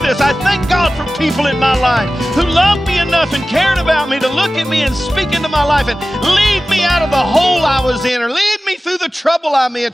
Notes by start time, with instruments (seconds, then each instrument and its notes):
Already playing: clean electric guitar G2 D3 G3 E4 A4 D5
0.07 clean electric guitar D5
0.19 fingered electric bass E1, clean electric guitar G4 A4, snare, closed hi-hat
0.29 clean electric guitar B4
0.40 fingered electric bass B1, clean electric guitar E4 F#4, closed hi-hat
0.61 clean electric guitar G2, kick, closed hi-hat
0.74 fingered electric bass B1, clean electric guitar G4
0.83 fingered electric bass E1, clean electric guitar E3 G3 D4 F#4 B4 E5, kick, closed hi-hat
0.95 clean electric guitar D5
1.07 clean electric guitar B4 D5, closed hi-hat
1.18 fingered electric bass E2, clean electric guitar D5
1.28 clean electric guitar G3 E4 B4, snare, closed hi-hat
1.40 clean electric guitar F#4
1.52 fingered electric bass B1, clean electric guitar C4 A4, high tom
1.64 clean electric guitar D4
1.74 clean electric guitar F#4 B4, kick, snare
1.85 fingered electric bass A1, clean electric guitar E5
1.97 clean electric guitar B2 A4 D5, mid tom
2.08 clean electric guitar B4
2.20 clean electric guitar F#4 B4, snare
2.31 fingered electric bass E1, snare
2.41 clean electric guitar D4 D5, kick
2.52 floor tom
2.63 fingered electric bass E2, clean electric guitar E3 E5, floor tom
2.75 clean electric guitar G4, floor tom
2.86 fingered electric bass A1, clean electric guitar A2 A3 C4 G4 C5, kick, closed hi-hat
3.08 clean electric guitar E4 C5, closed hi-hat
3.21 fingered electric bass A1, clean electric guitar G4 B4
3.31 clean electric guitar C5, snare, closed hi-hat
3.35 clean electric guitar A4
3.43 clean electric guitar A4
3.54 fingered electric bass A1, clean electric guitar C4 D5, snare, closed hi-hat
3.65 fingered electric bass A1, clean electric guitar C5
3.76 clean electric guitar A3 C5, kick, closed hi-hat
3.85 clean electric guitar B4
3.99 clean electric guitar C4, closed hi-hat
4.09 clean electric guitar C5
4.21 clean electric guitar E4 B4, snare, closed hi-hat
4.32 fingered electric bass A2, clean electric guitar G4
4.43 clean electric guitar A4, closed hi-hat
4.55 clean electric guitar B4 D5
4.65 clean electric guitar A2 C5, closed hi-hat
4.87 fingered electric bass G1, clean electric guitar G2 B4, kick, closed hi-hat
5.00 clean electric guitar B4
5.10 clean electric guitar D5, kick, closed hi-hat
5.14 clean electric guitar G#4
5.22 fingered electric bass D2
5.33 clean electric guitar B4, snare, closed hi-hat
5.55 fingered electric bass G1, clean electric guitar F4 D5, kick, closed hi-hat
5.68 fingered electric bass F1, clean electric guitar B4
5.78 clean electric guitar G3 D5, kick, closed hi-hat
6.00 clean electric guitar F4 G4, snare, closed hi-hat
6.13 fingered electric bass G1, clean electric guitar B4
6.22 clean electric guitar G#4 D5, snare, closed hi-hat
6.36 clean electric guitar C5
6.45 clean electric guitar B4, kick, closed hi-hat
6.58 clean electric guitar D5
6.68 fingered electric bass G2, clean electric guitar G2 D#5, snare, closed hi-hat
6.79 clean electric guitar D5
6.90 fingered electric bass C2, clean electric guitar C3 G3 E4 G4 B4, kick, closed hi-hat
7.12 clean electric guitar G4 C5, closed hi-hat
7.23 fingered electric bass C2, clean electric guitar B4
7.34 clean electric guitar B4 C5, snare, closed hi-hat
7.44 clean electric guitar A4
7.56 fingered electric bass C2, clean electric guitar E4 D5, closed hi-hat
7.66 fingered electric bass C2, clean electric guitar C5
7.77 clean electric guitar G3 C5, kick, closed hi-hat
7.89 clean electric guitar B4
7.99 clean electric guitar E4, closed hi-hat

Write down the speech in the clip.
this. I thank God for people in my life who loved me enough and cared about me to look at me and speak into my life and lead me out of the hole I was in or lead me through the trouble I'm in.